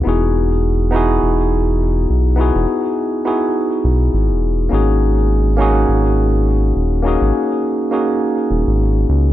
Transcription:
X:1
M:4/4
L:1/16
Q:"Swing 16ths" 1/4=103
K:Elyd
V:1 name="Tine electric piano"
[B,DEFG]6 [B,DEFG]8- [B,DEFG]2 | [B,DEFG]6 [B,DEFG]2 z8 | [A,CDFG]6 [A,CDFG]8- [A,CDFG]2 | [A,CDFG]6 [A,CDFG]2 z8 |]
V:2 name="Analog synth bass" clef=bass
E,,,8 E,,,6 B,,,2- | B,,, E,,, z8 B,,,2 G,,, E,,,3 | G,,,8 G,,,6 D,,,2- | D,,, G,,, z8 D,,, G,,,3 C,,2 |]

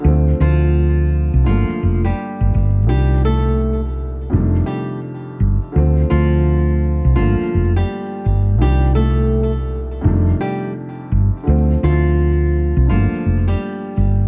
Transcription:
X:1
M:4/4
L:1/16
Q:"Swing 16ths" 1/4=84
K:Cdor
V:1 name="Nylon-string guitar"
z2 [F,F]6 [F,F]3 [G,G]4- [G,G] | [G,G]2 [A,A]3 z4 z [G,G]2 z4 | z2 [F,F]6 [F,F]3 [G,G]4- [G,G] | [G,G]2 [A,A]3 z4 z [G,G]2 z4 |
z2 [F,F]6 [F,F]3 [G,G]4- [G,G] |]
V:2 name="Grand piano" clef=bass
[D,F,A,C]8 [G,,D,F,A,B,]8 | [C,,B,,E,F,G,D]8 [F,,C,E,G,A,D]8 | [D,F,A,C]8 [G,,D,F,A,B,]8 | [C,,B,,E,F,G,D]8 [F,,C,E,G,A,D]8 |
[D,F,A,C]8 [G,,D,F,A,B,]8 |]
V:3 name="Fretless electric bass" clef=bass
D,,2 D,,4- D,, C,, G,,, z F,,,2 z G,,, G,,,2 | C,,8 F,,,2 z4 G,,, z | D,,2 D,,4- D,, C,, G,,, z F,,,2 z2 G,,,2 | C,,8 F,,,2 z4 G,,, z |
D,,2 D,,4- D,, C,, G,,, z F,,,2 z2 G,,,2 |]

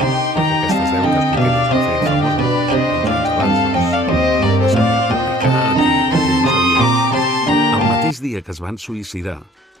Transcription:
X:1
M:4/4
L:1/16
Q:1/4=89
K:Cdor
V:1 name="Violin"
c'2 b2 a2 g2 f2 e2 f g d2 | e2 f g a2 g f e2 d c f2 g2 | [K:Gm] a2 b2 c'2 e'2 d'2 c'2 b2 a2 |]
V:2 name="Violin section"
g2 g2 f2 e2 d2 c2 d e =B2 | c2 d e f2 e d c2 B A d2 e2 | [K:Gm] e2 g2 a2 c'2 b2 a2 g2 f2 |]
V:3 name="Violin section"
G4 E4 G8- | G4 A4 G4 c4 | [K:Gm] A4 A4 G4 G4 |]
V:4 name="Viola section"
E4 C4 D4 D4- | D4 C12 | [K:Gm] C12 B,4 |]
V:5 name="Harpsichord"
[CEG]8 [DG]8 | [CEG]16 | [K:Gm] [CEA]8 [DG]8 |]
V:6 name="Harpsichord" clef=bass
C,2 E,2 G,2 D,2 =B,,2 C,2 D,2 B,,2 | C,2 A,,2 G,,2 F,,2 E,,2 G,,2 A,,2 B,,2 | [K:Gm] C,2 D,2 E,2 C,2 B,,2 C,2 D,2 B,,2 |]
V:7 name="Cello section" clef=bass
C,2 E,2 G,2 D,2 =B,,2 C,2 D,2 B,,2 | C,2 A,,2 G,,2 F,,2 E,,2 G,,2 A,,2 B,,2 | [K:Gm] C,2 D,2 E,2 C,2 B,,2 C,2 D,2 B,,2 |]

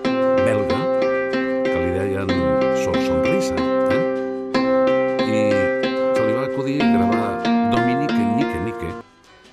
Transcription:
X:1
M:7/8
L:1/8
Q:1/4=93
K:Bbmix
V:1 name="Qanun"
C G C G C G2 | C G C G C G2 | C G C G C G2 | B, F B, F B, F2 |]
V:2 name="Upright bass" clef=bass
B,,,6- B,,, | C,,6- C,, | C,,6- C,, | B,,,6- B,,, |]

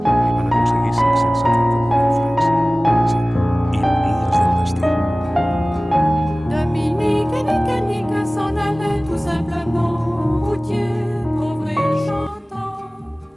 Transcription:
X:1
M:12/8
L:1/8
Q:3/8=38
K:D#phr
V:1 name="Grand piano"
g a b a g a g2 =g ^g d ^e | g3 =g6 z2 [cc'] |]
V:2 name="Grand piano" clef=bass
A,,, A,, C A,, C E, A,,, ^E,, =D E,, D ^E, | D,, A,, D A,, D D, D,, A,, D A,, D D, |]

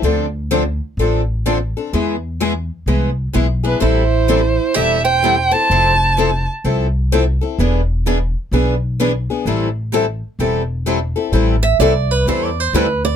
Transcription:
X:1
M:4/4
L:1/8
Q:"Swing" 1/4=128
K:Am
V:1 name="Violin"
z8 | z6 z B | c4 e g2 a- | a3 z4 z |
z8 | z8 | z8 |]
V:2 name="Steel-string acoustic guitar"
z8 | z6 z D | E4 G c2 c- | c3 z4 z |
z8 | z8 | z e d B (3c d c B d |]
V:3 name="Steel-string acoustic guitar"
[D,F,CDA] z [D,F,CDA] z [D,F,CDA] z [D,F,CDA] [CDA] | [E,^G,B,E^G] z [E,G,B,EG] z [E,G,B,EG] z [E,G,B,EG] [B,EG] | [E,G,CEA] z [E,G,CEA] z [E,G,CEA] z [E,G,CEA] [CEA] | [F,CEA] z [F,CEA] z [F,CEA] z [F,CEA] [CEA] |
[E,B,D^G] z [E,B,DG] z [E,B,DG] z [E,B,DG] [B,DG] | [E,G,CEA] z [E,G,CEA] z [E,G,CEA] z [E,G,CEA] [CEA] | [E,G,CEA] z [E,G,CEA] z [E,G,CEA] z [E,G,CEA] z |]
V:4 name="Steel-string acoustic guitar"
[D,F,CDA] z [D,F,CDA] z [D,F,CDA] z [D,F,CDA] z | [E,^G,B,E^G] z [E,G,B,EG] z [E,G,B,EG] z [E,G,B,EG] z | [E,G,CEA] z [E,G,CEA] z [E,G,CEA] z [E,G,CEA] z | [F,CEA] z [F,CEA] z [F,CEA] z [F,CEA] z |
[E,B,D^GB] z [E,B,DGB] z [E,B,DGB] z [E,B,DGB] z | [E,G,CEA] z [E,G,CEA] z [E,G,CEA] z [E,G,CEA] z | [E,G,CEA] z [E,G,CEA] z [E,G,CEA] z [E,G,CEA] z |]
V:5 name="Upright bass" clef=bass
D,,4 A,,,4 | E,,4 C,,2 B,,,2 | A,,,4 E,,,4 | F,,,4 C,,4 |
E,,,4 B,,,4 | A,,,4 E,,,4 | A,,,2 C,,2 E,,2 D,,2 |]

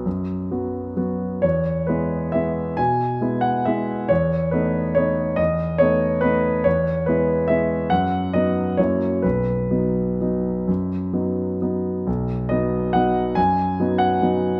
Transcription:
X:1
M:3/4
L:1/8
Q:1/4=137
K:Bmix
V:1 name="Grand piano"
d4 z2 | c2 B2 e2 | g3 f e2 | c2 B2 c2 |
d2 c2 B2 | [K:B] c2 B2 e2 | f2 d2 c2 | B6- |
B4 z2 | z2 d2 f2 | g3 f3 |]
V:2 name="Grand piano"
F,,2 [F,B,F]2 [F,B,F]2 | E,,2 [G,B,E]2 [G,B,E]2 | B,,2 [G,B,E]2 [G,B,E]2 | E,,2 [A,B,D]2 [A,B,D]2 |
E,,2 [A,B,D]2 [A,B,D]2 | [K:B] E,,2 [G,B,E]2 [G,B,E]2 | F,,2 [F,B,D]2 [F,,F,A,E]2 | B,,,2 [F,B,D]2 [F,B,D]2 |
F,,2 [F,B,D]2 [F,B,D]2 | B,,,2 [F,B,D]2 [F,B,D]2 | F,,2 [F,B,D]2 [F,B,D]2 |]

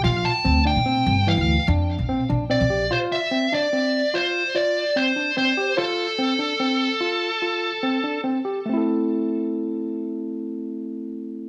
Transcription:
X:1
M:7/4
L:1/16
Q:1/4=146
K:Aphr
V:1 name="Lead electric guitar"
f2 a4 g6 f4 z8 d4 | c2 e4 d6 c4 d4 c4 c4 | A24 z4 | z24 z4 |]
V:2 name="Tine electric piano"
F4 C2 D2 C4 E,4 D4 C2 D2 C2 G2 | F4 C2 D2 C4 F4 F4 C2 D2 C2 G2 | F4 C2 D2 C4 F4 F4 C2 D2 C2 G2 | [A,CEA]24- [A,CEA]4 |]
V:3 name="Upright bass" clef=bass
B,,,2 z2 D,,3 B,,2 z G,,,3 D,,2 z F,,3 B,,,2 z B,,,2 z B,,,3 | z24 z4 | z24 z4 | z24 z4 |]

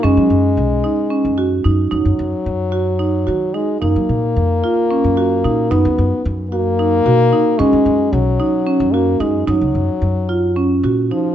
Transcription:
X:1
M:7/8
L:1/16
Q:1/4=111
K:F#
V:1 name="Marimba"
C4 z2 D2 C2 F2 D2 | D4 z2 F2 D2 F2 D2 | D4 z2 E2 C2 F2 D2 | D4 z2 F2 D2 F2 D2 |
C4 z2 D2 C2 F2 D2 | D4 z2 E2 C2 F2 D2 |]
V:2 name="French horn" clef=bass
G,12 z2 | F,12 G,2 | A,12- A,2 | B,4 z2 A,8 |
G,4 F,6 A,2 G,2 | F,8- F,2 z2 E,2 |]
V:3 name="Upright bass" clef=bass
F,, F, F,,2 B,,,2 z3 F,,3 F,,2 | F,, F,, F,, z F,,6 D,2 z2 | F,, F, A,,2 E,,2 z3 F,,3 A,,2 | F,, D,, F,, z F,,6 B,,2 z2 |
F,, F, F,,2 B,,,2 z3 F,,3 F,,2 | F,, C,, F,, z F,,6 A,,2 z2 |]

